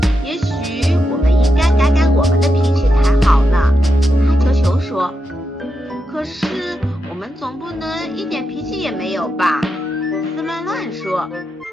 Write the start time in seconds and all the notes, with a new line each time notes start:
Already playing: C#4 D#4 G#4 A#4 D#5 F5
0.03 kick, snare, cabasa
0.43 mid tom
0.64 cabasa
0.82 F2, cabasa
1.22 B1
1.44 cabasa
1.62 C#2, cabasa
1.84 cabasa
2.24 F2, cabasa
2.42 cabasa
2.64 cabasa
2.83 G#1
3.04 cabasa
3.22 kick, snare, cabasa
3.62 C#2
3.84 cabasa
4.02 cabasa
4.64 F2, mid tom, cabasa
4.82 D#4
5.36 A#4 F#5
6.43 snare
6.83 mid tom
9.63 snare
11.22 C#4
11.34 G#4